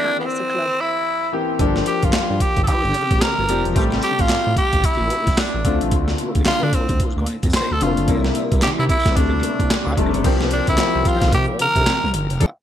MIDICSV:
0, 0, Header, 1, 5, 480
1, 0, Start_track
1, 0, Tempo, 540541
1, 1416, Time_signature, 4, 2, 24, 8
1, 11065, End_track
2, 0, Start_track
2, 0, Title_t, "Tenor saxophone"
2, 0, Program_c, 0, 66
2, 0, Note_on_c, 0, 62, 98
2, 174, Note_off_c, 0, 62, 0
2, 179, Note_on_c, 0, 59, 66
2, 231, Note_on_c, 0, 60, 90
2, 245, Note_off_c, 0, 59, 0
2, 716, Note_on_c, 0, 64, 97
2, 730, Note_off_c, 0, 60, 0
2, 1186, Note_off_c, 0, 64, 0
2, 1667, Note_on_c, 0, 67, 82
2, 1814, Note_on_c, 0, 65, 83
2, 1828, Note_off_c, 0, 67, 0
2, 2141, Note_on_c, 0, 67, 93
2, 2154, Note_off_c, 0, 65, 0
2, 2329, Note_off_c, 0, 67, 0
2, 2341, Note_on_c, 0, 69, 69
2, 2372, Note_on_c, 0, 67, 94
2, 2386, Note_off_c, 0, 69, 0
2, 2858, Note_on_c, 0, 70, 91
2, 2871, Note_off_c, 0, 67, 0
2, 3243, Note_off_c, 0, 70, 0
2, 3584, Note_on_c, 0, 67, 99
2, 3735, Note_on_c, 0, 65, 100
2, 3748, Note_off_c, 0, 67, 0
2, 4059, Note_off_c, 0, 65, 0
2, 4064, Note_on_c, 0, 67, 97
2, 4307, Note_on_c, 0, 64, 87
2, 4320, Note_off_c, 0, 67, 0
2, 4789, Note_on_c, 0, 62, 75
2, 4802, Note_off_c, 0, 64, 0
2, 5168, Note_off_c, 0, 62, 0
2, 5753, Note_on_c, 0, 65, 113
2, 5892, Note_on_c, 0, 62, 95
2, 5905, Note_off_c, 0, 65, 0
2, 5989, Note_on_c, 0, 60, 77
2, 6003, Note_off_c, 0, 62, 0
2, 6223, Note_off_c, 0, 60, 0
2, 6716, Note_on_c, 0, 72, 97
2, 6856, Note_on_c, 0, 69, 93
2, 6869, Note_off_c, 0, 72, 0
2, 6953, Note_on_c, 0, 65, 82
2, 6966, Note_off_c, 0, 69, 0
2, 7185, Note_off_c, 0, 65, 0
2, 7666, Note_on_c, 0, 67, 98
2, 7730, Note_off_c, 0, 67, 0
2, 7811, Note_on_c, 0, 64, 85
2, 7851, Note_off_c, 0, 64, 0
2, 7900, Note_on_c, 0, 64, 101
2, 8137, Note_on_c, 0, 62, 80
2, 8150, Note_off_c, 0, 64, 0
2, 8857, Note_off_c, 0, 62, 0
2, 9350, Note_on_c, 0, 62, 77
2, 9479, Note_off_c, 0, 62, 0
2, 9493, Note_on_c, 0, 64, 92
2, 9832, Note_on_c, 0, 65, 91
2, 9845, Note_off_c, 0, 64, 0
2, 10064, Note_off_c, 0, 65, 0
2, 10076, Note_on_c, 0, 67, 94
2, 10179, Note_off_c, 0, 67, 0
2, 10315, Note_on_c, 0, 70, 117
2, 10753, Note_off_c, 0, 70, 0
2, 11065, End_track
3, 0, Start_track
3, 0, Title_t, "Grand piano"
3, 0, Program_c, 1, 0
3, 0, Control_c, 1, 64, 127
3, 0, Note_on_c, 1, 52, 77
3, 0, Note_on_c, 1, 58, 72
3, 0, Note_on_c, 1, 60, 67
3, 0, Note_on_c, 1, 67, 82
3, 275, Note_off_c, 1, 52, 0
3, 277, Note_off_c, 1, 58, 0
3, 280, Note_off_c, 1, 60, 0
3, 280, Note_off_c, 1, 67, 0
3, 1173, Note_on_c, 1, 52, 74
3, 1176, Note_on_c, 1, 58, 64
3, 1182, Note_on_c, 1, 60, 65
3, 1184, Note_on_c, 1, 67, 86
3, 1377, Note_off_c, 1, 52, 0
3, 1379, Note_off_c, 1, 58, 0
3, 1382, Note_off_c, 1, 60, 0
3, 1383, Note_off_c, 1, 67, 0
3, 1416, Note_on_c, 1, 53, 85
3, 1421, Note_on_c, 1, 58, 82
3, 1424, Note_on_c, 1, 62, 82
3, 1426, Control_c, 1, 64, 0
3, 1428, Note_on_c, 1, 67, 94
3, 1581, Control_c, 1, 64, 127
3, 2196, Note_off_c, 1, 53, 0
3, 2199, Note_off_c, 1, 58, 0
3, 2200, Note_off_c, 1, 62, 0
3, 2203, Note_off_c, 1, 67, 0
3, 3095, Note_on_c, 1, 53, 79
3, 3097, Note_on_c, 1, 58, 65
3, 3100, Note_on_c, 1, 62, 66
3, 3104, Note_on_c, 1, 67, 84
3, 3298, Note_off_c, 1, 53, 0
3, 3299, Note_off_c, 1, 58, 0
3, 3301, Note_off_c, 1, 62, 0
3, 3303, Note_off_c, 1, 67, 0
3, 3332, Note_on_c, 1, 55, 91
3, 3337, Note_on_c, 1, 57, 82
3, 3339, Note_on_c, 1, 60, 80
3, 3343, Note_on_c, 1, 67, 99
3, 3347, Control_c, 1, 64, 0
3, 3479, Control_c, 1, 64, 127
3, 4115, Note_off_c, 1, 55, 0
3, 4117, Note_off_c, 1, 57, 0
3, 4118, Note_off_c, 1, 60, 0
3, 4120, Note_off_c, 1, 67, 0
3, 5012, Note_on_c, 1, 50, 84
3, 5014, Note_on_c, 1, 57, 67
3, 5017, Note_on_c, 1, 60, 68
3, 5022, Note_on_c, 1, 65, 86
3, 5029, Control_c, 1, 64, 0
3, 5176, Control_c, 1, 64, 127
3, 5794, Note_off_c, 1, 50, 0
3, 5795, Note_off_c, 1, 57, 0
3, 5797, Note_off_c, 1, 60, 0
3, 5799, Note_off_c, 1, 65, 0
3, 6934, Note_on_c, 1, 50, 76
3, 6938, Note_on_c, 1, 57, 69
3, 6942, Note_on_c, 1, 60, 63
3, 6945, Note_on_c, 1, 65, 81
3, 7138, Note_off_c, 1, 50, 0
3, 7140, Note_off_c, 1, 57, 0
3, 7142, Note_off_c, 1, 60, 0
3, 7143, Note_off_c, 1, 65, 0
3, 7173, Note_on_c, 1, 48, 75
3, 7176, Note_on_c, 1, 55, 68
3, 7180, Note_on_c, 1, 58, 72
3, 7184, Note_on_c, 1, 64, 81
3, 7189, Control_c, 1, 64, 0
3, 7325, Control_c, 1, 64, 127
3, 7955, Note_off_c, 1, 48, 0
3, 7956, Note_off_c, 1, 55, 0
3, 7959, Note_off_c, 1, 58, 0
3, 7960, Note_off_c, 1, 64, 0
3, 8132, Note_on_c, 1, 48, 77
3, 8138, Note_on_c, 1, 55, 70
3, 8141, Note_on_c, 1, 57, 67
3, 8143, Note_on_c, 1, 62, 77
3, 8146, Control_c, 1, 64, 0
3, 8292, Control_c, 1, 64, 127
3, 8732, Note_off_c, 1, 48, 0
3, 8735, Note_off_c, 1, 55, 0
3, 8737, Note_off_c, 1, 57, 0
3, 8738, Note_off_c, 1, 62, 0
3, 8851, Note_on_c, 1, 48, 88
3, 8855, Note_on_c, 1, 55, 80
3, 8859, Note_on_c, 1, 57, 78
3, 8863, Note_on_c, 1, 62, 90
3, 9056, Note_off_c, 1, 48, 0
3, 9058, Note_off_c, 1, 55, 0
3, 9060, Note_off_c, 1, 57, 0
3, 9062, Note_off_c, 1, 62, 0
3, 9092, Note_on_c, 1, 53, 92
3, 9094, Note_on_c, 1, 58, 81
3, 9098, Note_on_c, 1, 60, 82
3, 9102, Note_on_c, 1, 67, 98
3, 9109, Control_c, 1, 64, 0
3, 9282, Control_c, 1, 64, 127
3, 9499, Note_off_c, 1, 53, 0
3, 9500, Note_off_c, 1, 58, 0
3, 9502, Note_off_c, 1, 60, 0
3, 9504, Note_off_c, 1, 67, 0
3, 9573, Note_on_c, 1, 53, 68
3, 9577, Note_on_c, 1, 58, 71
3, 9581, Note_on_c, 1, 60, 66
3, 9583, Note_on_c, 1, 67, 80
3, 10355, Note_off_c, 1, 53, 0
3, 10357, Note_off_c, 1, 58, 0
3, 10359, Note_off_c, 1, 60, 0
3, 10360, Note_off_c, 1, 67, 0
3, 11012, Note_on_c, 1, 53, 90
3, 11015, Note_on_c, 1, 58, 78
3, 11019, Note_on_c, 1, 62, 83
3, 11023, Note_on_c, 1, 69, 106
3, 11027, Control_c, 1, 64, 0
3, 11065, Note_off_c, 1, 53, 0
3, 11065, Note_off_c, 1, 58, 0
3, 11065, Note_off_c, 1, 62, 0
3, 11065, Note_off_c, 1, 69, 0
3, 11065, End_track
4, 0, Start_track
4, 0, Title_t, "Analog synth bass"
4, 0, Program_c, 2, 38
4, 1418, Note_on_c, 2, 31, 101
4, 1618, Note_off_c, 2, 31, 0
4, 1805, Note_on_c, 2, 31, 82
4, 1882, Note_off_c, 2, 31, 0
4, 1898, Note_on_c, 2, 43, 46
4, 1956, Note_off_c, 2, 43, 0
4, 2043, Note_on_c, 2, 43, 98
4, 2121, Note_off_c, 2, 43, 0
4, 2283, Note_on_c, 2, 31, 82
4, 2361, Note_off_c, 2, 31, 0
4, 2523, Note_on_c, 2, 31, 90
4, 2601, Note_off_c, 2, 31, 0
4, 2761, Note_on_c, 2, 34, 82
4, 2840, Note_off_c, 2, 34, 0
4, 3005, Note_on_c, 2, 31, 88
4, 3083, Note_off_c, 2, 31, 0
4, 3101, Note_on_c, 2, 29, 87
4, 3221, Note_off_c, 2, 29, 0
4, 3248, Note_on_c, 2, 28, 93
4, 3324, Note_off_c, 2, 28, 0
4, 3338, Note_on_c, 2, 33, 108
4, 3538, Note_off_c, 2, 33, 0
4, 3726, Note_on_c, 2, 33, 83
4, 3803, Note_off_c, 2, 33, 0
4, 3823, Note_on_c, 2, 45, 46
4, 3880, Note_off_c, 2, 45, 0
4, 3967, Note_on_c, 2, 45, 97
4, 4044, Note_off_c, 2, 45, 0
4, 4201, Note_on_c, 2, 33, 86
4, 4281, Note_off_c, 2, 33, 0
4, 4445, Note_on_c, 2, 33, 98
4, 4522, Note_off_c, 2, 33, 0
4, 4681, Note_on_c, 2, 36, 97
4, 4760, Note_off_c, 2, 36, 0
4, 4923, Note_on_c, 2, 33, 91
4, 5001, Note_off_c, 2, 33, 0
4, 5016, Note_on_c, 2, 38, 87
4, 5138, Note_off_c, 2, 38, 0
4, 5166, Note_on_c, 2, 33, 76
4, 5243, Note_off_c, 2, 33, 0
4, 5255, Note_on_c, 2, 38, 113
4, 5456, Note_off_c, 2, 38, 0
4, 5644, Note_on_c, 2, 38, 92
4, 5722, Note_off_c, 2, 38, 0
4, 5739, Note_on_c, 2, 50, 50
4, 5796, Note_off_c, 2, 50, 0
4, 5885, Note_on_c, 2, 50, 105
4, 5963, Note_off_c, 2, 50, 0
4, 6123, Note_on_c, 2, 38, 81
4, 6202, Note_off_c, 2, 38, 0
4, 6363, Note_on_c, 2, 38, 86
4, 6442, Note_off_c, 2, 38, 0
4, 6602, Note_on_c, 2, 41, 92
4, 6681, Note_off_c, 2, 41, 0
4, 6849, Note_on_c, 2, 38, 80
4, 6925, Note_off_c, 2, 38, 0
4, 6941, Note_on_c, 2, 29, 89
4, 7061, Note_off_c, 2, 29, 0
4, 7086, Note_on_c, 2, 31, 93
4, 7163, Note_off_c, 2, 31, 0
4, 7176, Note_on_c, 2, 36, 110
4, 7377, Note_off_c, 2, 36, 0
4, 7566, Note_on_c, 2, 36, 92
4, 7643, Note_off_c, 2, 36, 0
4, 7661, Note_on_c, 2, 48, 48
4, 7718, Note_off_c, 2, 48, 0
4, 7806, Note_on_c, 2, 48, 109
4, 7883, Note_off_c, 2, 48, 0
4, 8043, Note_on_c, 2, 36, 86
4, 8122, Note_off_c, 2, 36, 0
4, 8139, Note_on_c, 2, 38, 95
4, 8259, Note_off_c, 2, 38, 0
4, 8285, Note_on_c, 2, 38, 88
4, 8363, Note_off_c, 2, 38, 0
4, 8522, Note_on_c, 2, 36, 91
4, 8601, Note_off_c, 2, 36, 0
4, 8762, Note_on_c, 2, 38, 90
4, 8841, Note_off_c, 2, 38, 0
4, 8858, Note_on_c, 2, 29, 82
4, 8979, Note_off_c, 2, 29, 0
4, 9004, Note_on_c, 2, 31, 84
4, 9082, Note_off_c, 2, 31, 0
4, 9097, Note_on_c, 2, 36, 115
4, 9419, Note_off_c, 2, 36, 0
4, 9485, Note_on_c, 2, 38, 83
4, 9563, Note_off_c, 2, 38, 0
4, 9582, Note_on_c, 2, 36, 44
4, 9639, Note_off_c, 2, 36, 0
4, 9727, Note_on_c, 2, 36, 104
4, 9804, Note_off_c, 2, 36, 0
4, 9962, Note_on_c, 2, 36, 93
4, 10041, Note_off_c, 2, 36, 0
4, 10058, Note_on_c, 2, 48, 98
4, 10179, Note_off_c, 2, 48, 0
4, 10301, Note_on_c, 2, 48, 45
4, 10358, Note_off_c, 2, 48, 0
4, 10443, Note_on_c, 2, 48, 92
4, 10521, Note_off_c, 2, 48, 0
4, 10690, Note_on_c, 2, 36, 85
4, 10765, Note_off_c, 2, 36, 0
4, 10783, Note_on_c, 2, 31, 89
4, 10902, Note_off_c, 2, 31, 0
4, 10928, Note_on_c, 2, 29, 88
4, 11005, Note_off_c, 2, 29, 0
4, 11018, Note_on_c, 2, 34, 108
4, 11065, Note_off_c, 2, 34, 0
4, 11065, End_track
5, 0, Start_track
5, 0, Title_t, "Drums"
5, 1415, Note_on_c, 9, 42, 70
5, 1416, Note_on_c, 9, 36, 91
5, 1503, Note_off_c, 9, 42, 0
5, 1505, Note_off_c, 9, 36, 0
5, 1561, Note_on_c, 9, 38, 60
5, 1650, Note_off_c, 9, 38, 0
5, 1652, Note_on_c, 9, 42, 63
5, 1740, Note_off_c, 9, 42, 0
5, 1798, Note_on_c, 9, 42, 49
5, 1804, Note_on_c, 9, 36, 88
5, 1887, Note_off_c, 9, 42, 0
5, 1891, Note_on_c, 9, 38, 97
5, 1892, Note_off_c, 9, 36, 0
5, 1892, Note_on_c, 9, 42, 73
5, 1893, Note_on_c, 9, 39, 77
5, 1980, Note_off_c, 9, 38, 0
5, 1981, Note_off_c, 9, 42, 0
5, 1982, Note_off_c, 9, 39, 0
5, 2134, Note_on_c, 9, 36, 84
5, 2135, Note_on_c, 9, 42, 70
5, 2223, Note_off_c, 9, 36, 0
5, 2224, Note_off_c, 9, 42, 0
5, 2277, Note_on_c, 9, 42, 45
5, 2280, Note_on_c, 9, 36, 89
5, 2366, Note_off_c, 9, 42, 0
5, 2369, Note_off_c, 9, 36, 0
5, 2374, Note_on_c, 9, 42, 78
5, 2375, Note_on_c, 9, 36, 82
5, 2462, Note_off_c, 9, 42, 0
5, 2464, Note_off_c, 9, 36, 0
5, 2613, Note_on_c, 9, 42, 69
5, 2702, Note_off_c, 9, 42, 0
5, 2759, Note_on_c, 9, 42, 47
5, 2760, Note_on_c, 9, 36, 91
5, 2848, Note_off_c, 9, 42, 0
5, 2849, Note_off_c, 9, 36, 0
5, 2854, Note_on_c, 9, 42, 75
5, 2857, Note_on_c, 9, 38, 117
5, 2859, Note_on_c, 9, 39, 87
5, 2943, Note_off_c, 9, 42, 0
5, 2946, Note_off_c, 9, 38, 0
5, 2948, Note_off_c, 9, 39, 0
5, 3096, Note_on_c, 9, 42, 78
5, 3185, Note_off_c, 9, 42, 0
5, 3244, Note_on_c, 9, 42, 50
5, 3333, Note_off_c, 9, 42, 0
5, 3336, Note_on_c, 9, 36, 98
5, 3337, Note_on_c, 9, 42, 68
5, 3425, Note_off_c, 9, 36, 0
5, 3426, Note_off_c, 9, 42, 0
5, 3484, Note_on_c, 9, 38, 59
5, 3572, Note_off_c, 9, 38, 0
5, 3575, Note_on_c, 9, 42, 59
5, 3663, Note_off_c, 9, 42, 0
5, 3719, Note_on_c, 9, 42, 48
5, 3724, Note_on_c, 9, 36, 88
5, 3808, Note_off_c, 9, 42, 0
5, 3812, Note_on_c, 9, 38, 95
5, 3813, Note_off_c, 9, 36, 0
5, 3813, Note_on_c, 9, 42, 69
5, 3814, Note_on_c, 9, 39, 84
5, 3901, Note_off_c, 9, 38, 0
5, 3902, Note_off_c, 9, 42, 0
5, 3903, Note_off_c, 9, 39, 0
5, 4054, Note_on_c, 9, 36, 87
5, 4055, Note_on_c, 9, 42, 68
5, 4143, Note_off_c, 9, 36, 0
5, 4144, Note_off_c, 9, 42, 0
5, 4197, Note_on_c, 9, 42, 49
5, 4200, Note_on_c, 9, 36, 97
5, 4286, Note_off_c, 9, 42, 0
5, 4289, Note_off_c, 9, 36, 0
5, 4295, Note_on_c, 9, 36, 84
5, 4295, Note_on_c, 9, 42, 76
5, 4384, Note_off_c, 9, 36, 0
5, 4384, Note_off_c, 9, 42, 0
5, 4531, Note_on_c, 9, 42, 77
5, 4620, Note_off_c, 9, 42, 0
5, 4679, Note_on_c, 9, 42, 52
5, 4680, Note_on_c, 9, 36, 96
5, 4768, Note_off_c, 9, 36, 0
5, 4768, Note_off_c, 9, 42, 0
5, 4771, Note_on_c, 9, 42, 76
5, 4774, Note_on_c, 9, 38, 116
5, 4776, Note_on_c, 9, 39, 87
5, 4860, Note_off_c, 9, 42, 0
5, 4863, Note_off_c, 9, 38, 0
5, 4865, Note_off_c, 9, 39, 0
5, 5014, Note_on_c, 9, 36, 89
5, 5014, Note_on_c, 9, 42, 73
5, 5103, Note_off_c, 9, 36, 0
5, 5103, Note_off_c, 9, 42, 0
5, 5160, Note_on_c, 9, 42, 50
5, 5249, Note_off_c, 9, 42, 0
5, 5252, Note_on_c, 9, 42, 67
5, 5254, Note_on_c, 9, 36, 102
5, 5341, Note_off_c, 9, 42, 0
5, 5343, Note_off_c, 9, 36, 0
5, 5397, Note_on_c, 9, 38, 61
5, 5486, Note_off_c, 9, 38, 0
5, 5490, Note_on_c, 9, 42, 60
5, 5579, Note_off_c, 9, 42, 0
5, 5638, Note_on_c, 9, 42, 47
5, 5643, Note_on_c, 9, 36, 88
5, 5727, Note_off_c, 9, 42, 0
5, 5732, Note_off_c, 9, 36, 0
5, 5732, Note_on_c, 9, 38, 101
5, 5733, Note_on_c, 9, 42, 70
5, 5734, Note_on_c, 9, 39, 86
5, 5821, Note_off_c, 9, 38, 0
5, 5822, Note_off_c, 9, 42, 0
5, 5823, Note_off_c, 9, 39, 0
5, 5974, Note_on_c, 9, 36, 89
5, 5974, Note_on_c, 9, 42, 70
5, 6063, Note_off_c, 9, 36, 0
5, 6063, Note_off_c, 9, 42, 0
5, 6118, Note_on_c, 9, 42, 46
5, 6120, Note_on_c, 9, 36, 93
5, 6206, Note_off_c, 9, 42, 0
5, 6209, Note_off_c, 9, 36, 0
5, 6213, Note_on_c, 9, 42, 73
5, 6215, Note_on_c, 9, 36, 86
5, 6302, Note_off_c, 9, 42, 0
5, 6304, Note_off_c, 9, 36, 0
5, 6451, Note_on_c, 9, 42, 74
5, 6539, Note_off_c, 9, 42, 0
5, 6598, Note_on_c, 9, 42, 50
5, 6600, Note_on_c, 9, 36, 91
5, 6687, Note_off_c, 9, 42, 0
5, 6688, Note_off_c, 9, 36, 0
5, 6690, Note_on_c, 9, 42, 71
5, 6693, Note_on_c, 9, 38, 117
5, 6695, Note_on_c, 9, 39, 90
5, 6779, Note_off_c, 9, 42, 0
5, 6782, Note_off_c, 9, 38, 0
5, 6784, Note_off_c, 9, 39, 0
5, 6933, Note_on_c, 9, 42, 77
5, 7022, Note_off_c, 9, 42, 0
5, 7080, Note_on_c, 9, 42, 50
5, 7168, Note_off_c, 9, 42, 0
5, 7173, Note_on_c, 9, 42, 69
5, 7175, Note_on_c, 9, 36, 96
5, 7262, Note_off_c, 9, 42, 0
5, 7264, Note_off_c, 9, 36, 0
5, 7322, Note_on_c, 9, 38, 66
5, 7410, Note_off_c, 9, 38, 0
5, 7414, Note_on_c, 9, 42, 63
5, 7503, Note_off_c, 9, 42, 0
5, 7562, Note_on_c, 9, 42, 48
5, 7565, Note_on_c, 9, 36, 93
5, 7651, Note_off_c, 9, 42, 0
5, 7654, Note_off_c, 9, 36, 0
5, 7654, Note_on_c, 9, 38, 101
5, 7655, Note_on_c, 9, 42, 70
5, 7657, Note_on_c, 9, 39, 87
5, 7743, Note_off_c, 9, 38, 0
5, 7744, Note_off_c, 9, 42, 0
5, 7745, Note_off_c, 9, 39, 0
5, 7896, Note_on_c, 9, 36, 95
5, 7899, Note_on_c, 9, 42, 72
5, 7985, Note_off_c, 9, 36, 0
5, 7987, Note_off_c, 9, 42, 0
5, 8041, Note_on_c, 9, 42, 45
5, 8042, Note_on_c, 9, 36, 91
5, 8044, Note_on_c, 9, 38, 63
5, 8130, Note_off_c, 9, 42, 0
5, 8131, Note_off_c, 9, 36, 0
5, 8133, Note_off_c, 9, 38, 0
5, 8137, Note_on_c, 9, 36, 85
5, 8139, Note_on_c, 9, 42, 73
5, 8226, Note_off_c, 9, 36, 0
5, 8228, Note_off_c, 9, 42, 0
5, 8375, Note_on_c, 9, 42, 76
5, 8464, Note_off_c, 9, 42, 0
5, 8521, Note_on_c, 9, 36, 85
5, 8524, Note_on_c, 9, 42, 49
5, 8610, Note_off_c, 9, 36, 0
5, 8612, Note_off_c, 9, 42, 0
5, 8616, Note_on_c, 9, 42, 73
5, 8619, Note_on_c, 9, 38, 107
5, 8621, Note_on_c, 9, 39, 86
5, 8705, Note_off_c, 9, 42, 0
5, 8707, Note_off_c, 9, 38, 0
5, 8709, Note_off_c, 9, 39, 0
5, 8856, Note_on_c, 9, 36, 87
5, 8858, Note_on_c, 9, 42, 74
5, 8945, Note_off_c, 9, 36, 0
5, 8947, Note_off_c, 9, 42, 0
5, 9005, Note_on_c, 9, 42, 51
5, 9094, Note_off_c, 9, 42, 0
5, 9096, Note_on_c, 9, 36, 98
5, 9096, Note_on_c, 9, 42, 72
5, 9097, Note_on_c, 9, 49, 81
5, 9185, Note_off_c, 9, 36, 0
5, 9185, Note_off_c, 9, 42, 0
5, 9186, Note_off_c, 9, 49, 0
5, 9241, Note_on_c, 9, 38, 65
5, 9330, Note_off_c, 9, 38, 0
5, 9330, Note_on_c, 9, 42, 63
5, 9419, Note_off_c, 9, 42, 0
5, 9477, Note_on_c, 9, 42, 50
5, 9483, Note_on_c, 9, 36, 86
5, 9566, Note_off_c, 9, 42, 0
5, 9570, Note_on_c, 9, 38, 104
5, 9571, Note_on_c, 9, 42, 73
5, 9572, Note_off_c, 9, 36, 0
5, 9572, Note_on_c, 9, 39, 84
5, 9659, Note_off_c, 9, 38, 0
5, 9660, Note_off_c, 9, 42, 0
5, 9661, Note_off_c, 9, 39, 0
5, 9814, Note_on_c, 9, 36, 91
5, 9814, Note_on_c, 9, 42, 74
5, 9903, Note_off_c, 9, 36, 0
5, 9903, Note_off_c, 9, 42, 0
5, 9958, Note_on_c, 9, 42, 50
5, 9961, Note_on_c, 9, 36, 97
5, 9961, Note_on_c, 9, 38, 70
5, 10047, Note_off_c, 9, 42, 0
5, 10049, Note_off_c, 9, 36, 0
5, 10050, Note_off_c, 9, 38, 0
5, 10056, Note_on_c, 9, 36, 89
5, 10057, Note_on_c, 9, 42, 84
5, 10145, Note_off_c, 9, 36, 0
5, 10146, Note_off_c, 9, 42, 0
5, 10294, Note_on_c, 9, 42, 82
5, 10383, Note_off_c, 9, 42, 0
5, 10440, Note_on_c, 9, 36, 91
5, 10440, Note_on_c, 9, 42, 52
5, 10529, Note_off_c, 9, 36, 0
5, 10529, Note_off_c, 9, 42, 0
5, 10534, Note_on_c, 9, 42, 71
5, 10537, Note_on_c, 9, 38, 115
5, 10539, Note_on_c, 9, 39, 95
5, 10623, Note_off_c, 9, 42, 0
5, 10626, Note_off_c, 9, 38, 0
5, 10628, Note_off_c, 9, 39, 0
5, 10778, Note_on_c, 9, 42, 84
5, 10867, Note_off_c, 9, 42, 0
5, 10924, Note_on_c, 9, 42, 52
5, 11013, Note_off_c, 9, 42, 0
5, 11016, Note_on_c, 9, 36, 102
5, 11016, Note_on_c, 9, 42, 73
5, 11065, Note_off_c, 9, 36, 0
5, 11065, Note_off_c, 9, 42, 0
5, 11065, End_track
0, 0, End_of_file